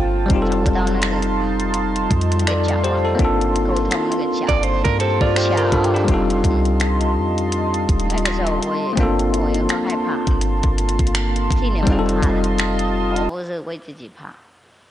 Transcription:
Already playing: 808-style bass G1, tine electric piano A#3 C4 D4 F4 A4, clean electric guitar F4, analog synth pad F4 C5 G5 A5
0.26 tine electric piano G3 C4, closed hi-hat
0.30 808-style bass F1, analog synth pad D#4 C6, tine electric piano D#4 F4, kick
0.36 tine electric piano G4
0.42 tine electric piano A4
0.52 closed hi-hat
0.66 808-style bass F1, kick, closed hi-hat
0.87 closed hi-hat
1.02 finger snap, closed hi-hat
1.22 closed hi-hat
1.60 closed hi-hat
1.74 closed hi-hat
1.96 closed hi-hat
2.11 808-style bass F2, kick, closed hi-hat
2.21 closed hi-hat
2.32 closed hi-hat
2.39 closed hi-hat
2.47 tine electric piano A4 D5, finger snap, closed hi-hat
2.68 closed hi-hat
2.84 tine electric piano G4 C5, closed hi-hat
3.05 tine electric piano D#4 A4
3.15 tine electric piano A#3 C4
3.19 808-style bass G1, analog synth pad A#3, tine electric piano D4 F4, kick, closed hi-hat
3.25 tine electric piano A4
3.41 closed hi-hat
3.56 closed hi-hat
3.76 closed hi-hat
3.91 finger snap, closed hi-hat
4.12 closed hi-hat
4.49 808-style bass G1, clean electric guitar D5, kick, closed hi-hat
4.63 clean electric guitar C5, closed hi-hat
4.84 808-style bass G2, clean electric guitar A#4, kick, closed hi-hat
5.00 tine electric piano G4 C5, clean electric guitar A4, closed hi-hat
5.21 808-style bass G2, clean electric guitar F4, tine electric piano A4 D5, kick
5.36 tine electric piano G4 C5, finger snap, closed hi-hat
5.57 tine electric piano F4 A#4, closed hi-hat
5.72 808-style bass G2, tine electric piano D4 A4, kick, closed hi-hat
5.84 closed hi-hat
5.94 tine electric piano D4 G4, closed hi-hat
6.04 tine electric piano G3 C4, closed hi-hat
6.08 808-style bass F1, tine electric piano D#4 F4, analog synth pad D#5 A5, kick
6.14 tine electric piano A4
6.30 closed hi-hat
6.44 808-style bass C2, kick, closed hi-hat
6.65 closed hi-hat
6.80 finger snap, closed hi-hat
7.01 closed hi-hat
7.17 808-style bass F2
7.38 closed hi-hat
7.52 closed hi-hat
7.74 closed hi-hat
7.89 808-style bass D#1, kick, closed hi-hat
8.00 closed hi-hat
8.10 closed hi-hat
8.18 closed hi-hat
8.25 finger snap, closed hi-hat
8.47 closed hi-hat
8.63 closed hi-hat
8.93 tine electric piano A3 C4, closed hi-hat
8.97 808-style bass G1, analog synth pad A#3 A5, tine electric piano A#3 D4 F4, kick
9.03 tine electric piano A4
9.19 closed hi-hat
9.34 closed hi-hat
9.54 closed hi-hat
9.69 finger snap, closed hi-hat
9.90 closed hi-hat
10.27 808-style bass G1, kick, closed hi-hat
10.41 closed hi-hat
10.63 808-style bass G1, kick, closed hi-hat
10.78 closed hi-hat
10.89 closed hi-hat
10.99 808-style bass G1, kick, closed hi-hat
11.07 closed hi-hat
11.15 finger snap, closed hi-hat
11.36 closed hi-hat
11.51 808-style bass G1, kick, closed hi-hat
11.83 tine electric piano G3 C4, analog synth pad D#5, kick, closed hi-hat
11.87 808-style bass F1, tine electric piano D#4 F4, analog synth pad F4 C6
11.92 tine electric piano G#4
11.99 tine electric piano A4
12.09 closed hi-hat
12.23 808-style bass F1, kick, closed hi-hat
12.44 closed hi-hat
12.58 finger snap, closed hi-hat
12.79 closed hi-hat
13.16 closed hi-hat

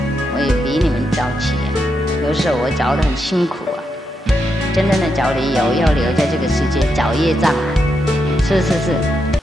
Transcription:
Already playing: picked electric bass C#2, analog synth pad C#3 G#3 B3 E4, clean electric guitar C#3 B3 C#4 G#4, felt piano C#5
0.18 clean electric guitar G#4, closed hi-hat
0.49 clean electric guitar C#4, felt piano B4, kick, closed hi-hat
0.81 picked electric bass G#1, clean electric guitar B3, kick, closed hi-hat
1.13 clean electric guitar G#4, snare, closed hi-hat
1.44 picked electric bass C#2, clean electric guitar C#4, closed hi-hat
1.75 picked electric bass D2, analog synth pad D3 A3 C#4 F#4, clean electric guitar D3 F#4, felt piano A4, closed hi-hat
2.07 clean electric guitar A3, closed hi-hat
2.39 clean electric guitar C#4, snare, closed hi-hat
2.71 picked electric bass D2, clean electric guitar F#4, closed hi-hat
3.02 kick, crash
3.67 felt piano D5
4.26 picked electric bass A1, overdriven electric guitar A2 F#3, clean electric guitar A2 E4, analog synth pad A3, kick, crash
4.30 overdriven electric guitar C#4 E4, analog synth pad E4 F#4, felt piano C#5
4.60 clean electric guitar C#4, closed hi-hat
4.76 picked electric bass A1
4.92 clean electric guitar F#3, snare, closed hi-hat, tambourine
5.24 clean electric guitar E4, felt piano E5, closed hi-hat
5.54 overdriven electric guitar A2 F#3 C#4, clean electric guitar F#3, felt piano F#5, closed hi-hat
5.59 overdriven electric guitar E4
5.85 picked electric bass E2, clean electric guitar C#4, overdriven electric guitar C#4 E4, kick, closed hi-hat
5.90 overdriven electric guitar F#3
6.18 clean electric guitar F#3, felt piano E5, snare, closed hi-hat, tambourine
6.50 picked electric bass C#2, clean electric guitar C#4, closed hi-hat
6.79 picked electric bass D2, overdriven electric guitar D3 A3, clean electric guitar D3 F#4, analog synth pad D3, felt piano D5, kick, closed hi-hat
6.87 overdriven electric guitar F#4
7.13 closed hi-hat
7.44 clean electric guitar A3, felt piano B4, snare, closed hi-hat, tambourine
7.76 picked electric bass D2, clean electric guitar F#4, kick, closed hi-hat
8.06 overdriven electric guitar D3 A3 C#4, clean electric guitar A3, felt piano A4, closed hi-hat
8.11 overdriven electric guitar F#4
8.38 picked electric bass A1, clean electric guitar C#4, overdriven electric guitar C#4 F#4, kick, closed hi-hat
8.43 overdriven electric guitar A3
8.70 clean electric guitar A3, felt piano E5, snare, closed hi-hat, tambourine
9.02 picked electric bass D2, clean electric guitar C#4, closed hi-hat
9.33 picked electric bass E2, overdriven electric guitar E3 B3, clean electric guitar E3 G#4, analog synth pad E3 B3 D4 G#4, felt piano D5, kick, closed hi-hat

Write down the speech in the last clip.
我也比你们着急啊。有时候我找的很辛苦啊，真正的找理由要留在这个世界，找业障啊，是是是，